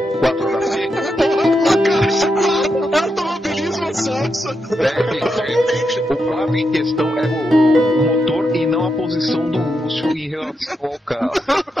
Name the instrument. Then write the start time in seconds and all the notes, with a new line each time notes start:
steel-string acoustic guitar
Already playing: E2 E4 G4 B4
0.14 E4
0.39 E2 G4
0.90 E4 A4
1.18 E2 G4
1.44 E4
1.68 G3 G4
1.95 E2 E4
2.71 E2
3.46 G2
3.94 A2
4.20 B2
4.70 A4
4.96 B2 B4
5.22 D#5
5.48 B4
5.72 B2
6.19 D#4
6.47 B2
6.98 D#4 A4
7.23 B2 A4
7.51 D#4
7.75 B3 B4
7.99 B2 D#4
8.51 D#4
8.79 B2
9.28 B3
9.55 B2 A4
10.03 D#4 A4